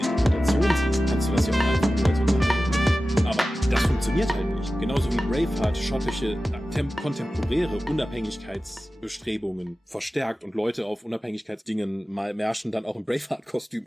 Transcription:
0.00 0.22 D3 medium
0.00 0.22 F3 medium
0.00 0.22 A3 medium
0.00 3.80 C4 medium
0.00 0.22 C4 loud
0.00 3.80 G4 medium
0.00 cabasa medium
0.04 0.24 E4 medium
0.04 0.25 F4 loud
0.18 0.25 A1 loud
0.18 shaker medium
0.22 1.37 C2 loud
0.22 3.81 E3 medium
0.22 3.81 G3 medium
0.22 1.33 A#3 medium
0.22 3.81 A#3 medium
0.22 1.36 D4 medium
0.22 kick loud
0.30 1.38 E4 loud
0.48 low bongo medium
0.48 cabasa medium
0.62 0.86 G4 medium
0.62 shaker medium
0.70 cross-stick loud
0.93 cabasa medium
1.07 shaker medium
1.34 2.04 C2 medium
1.34 2.01 A#3 medium
1.34 kick loud
1.34 low bongo medium
1.34 cabasa medium
1.38 2.03 D4 medium
1.38 2.05 E4 medium
1.52 1.76 C5 medium
1.52 shaker medium
1.60 cross-stick loud
1.75 kick medium
1.75 shaker soft
1.83 low bongo medium
1.83 cabasa medium
1.97 shaker medium
2.02 3.16 C2 loud
2.02 2.19 A#3 medium
2.02 2.20 D4 medium
2.02 kick loud
2.07 2.21 G4 medium
2.28 low bongo medium
2.28 cabasa medium
2.41 2.65 D5 loud
2.41 kick medium
2.41 shaker medium
2.50 cross-stick loud
2.65 shaker soft
2.72 2.96 D5 loud
2.72 cabasa medium
2.87 kick loud
2.87 shaker medium
3.09 shaker soft
3.17 kick loud
3.17 low bongo medium
3.17 cabasa medium
3.32 shaker medium
3.40 cross-stick loud
3.40 clap loud
3.55 shaker soft
3.62 3.83 A#1 loud
3.62 cabasa medium
3.75 3.84 D5 medium
3.75 clap medium
3.75 shaker medium
3.81 10.96 F3 medium
3.81 10.96 G3 medium
3.81 4.92 A#3 medium
3.81 10.96 A#3 medium
3.81 10.96 D4 medium
3.81 7.39 G4 medium
3.81 11.01 A4 medium
3.81 kick loud
3.86 4.95 F4 medium
3.86 4.97 A4 medium
4.22 shaker medium
4.30 cross-stick loud
4.66 shaker medium
4.93 5.62 G1 medium
4.93 5.60 A#3 medium
4.93 kick loud
4.97 5.62 F4 medium
4.97 5.64 A4 medium
5.11 shaker medium
5.19 cross-stick loud
5.33 shaker soft
5.56 shaker medium
5.61 6.77 G1 loud
5.61 5.77 A#3 medium
5.61 5.78 F4 medium
5.61 5.79 A#4 medium
5.61 kick loud
6.00 shaker medium
6.08 cross-stick loud
6.45 kick loud
6.45 shaker medium
6.75 6.96 C2 medium
6.75 kick loud
6.90 shaker medium
6.98 cross-stick loud
7.12 shaker soft
7.19 7.37 A#3 medium
7.19 7.41 F4 medium
7.23 7.42 A4 loud
7.34 7.42 D2 medium
7.34 shaker medium
7.39 8.49 A#3 medium
7.39 8.52 F4 medium
7.39 10.97 A4 medium
7.43 8.54 G1 medium
7.43 kick loud
7.47 8.55 A4 medium
7.79 shaker medium
7.87 cross-stick loud
8.24 shaker medium
8.51 9.18 A#3 medium
8.51 9.19 F4 medium
8.55 9.21 G1 medium
8.55 9.21 A4 medium
8.55 kick loud
8.69 shaker medium
8.77 cross-stick loud
8.92 shaker soft
9.14 shaker medium
9.20 10.35 G1 medium
9.20 9.36 A#3 medium
9.20 9.37 F4 medium
9.20 9.38 A#4 medium
9.20 kick loud
9.59 shaker soft
9.67 cross-stick loud
10.03 kick loud
10.03 shaker soft
10.34 10.55 C2 medium
10.34 kick loud
10.48 shaker soft
10.55 10.77 G1 medium
10.55 cross-stick loud
10.71 shaker soft
10.77 10.99 A1 medium
10.77 10.98 A#3 medium
10.77 10.99 F4 medium
10.81 11.00 A4 medium
10.93 shaker soft

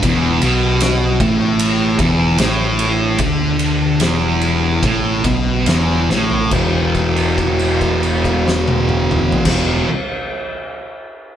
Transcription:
0.02 0.39 E1 medium
0.02 0.41 E2 loud
0.02 kick loud
0.02 ride medium
0.42 1.16 B1 loud
0.42 1.20 B2 loud
0.42 ride medium
0.81 snare loud
0.81 ride loud
1.20 1.95 A1 medium
1.20 1.98 A2 loud
1.20 kick loud
1.20 ride medium
1.59 ride loud
1.98 2.36 E1 medium
1.98 2.38 E2 medium
1.98 kick loud
1.98 ride medium
2.38 3.15 A1 loud
2.38 3.18 A2 loud
2.38 snare loud
2.38 ride loud
2.79 ride medium
3.19 3.96 D2 medium
3.19 4.00 D3 medium
3.19 kick loud
3.19 ride medium
3.59 ride medium
4.00 4.79 E1 medium
4.00 4.83 E2 loud
4.00 snare loud
4.00 ride medium
4.42 ride medium
4.83 5.22 A1 medium
4.83 5.24 A2 medium
4.83 kick loud
4.83 ride medium
5.24 5.64 B1 medium
5.24 5.66 B2 medium
5.24 kick loud
5.24 ride medium
5.66 6.06 E1 medium
5.66 6.09 E2 loud
5.66 snare loud
5.66 ride medium
6.09 6.49 A1 medium
6.09 6.52 A2 loud
6.09 snare medium
6.30 floor tom medium
6.51 9.31 E1 medium
6.51 9.45 E2 medium
6.51 9.47 B2 medium
6.51 kick loud
6.51 crash loud
6.56 9.49 E3 loud
6.95 kick medium
6.95 crash soft
7.16 crash soft
7.38 kick medium
7.38 crash soft
7.59 crash soft
7.81 kick medium
7.81 crash soft
8.03 crash soft
8.24 kick medium
8.24 crash soft
8.48 snare medium
8.68 high tom loud
8.89 mid tom medium
9.11 mid tom medium
9.32 floor tom loud
9.45 9.82 E1 medium
9.45 9.85 E2 medium
9.45 9.86 B2 medium
9.45 kick loud
9.45 snare loud
9.45 crash loud
9.49 9.87 E3 loud

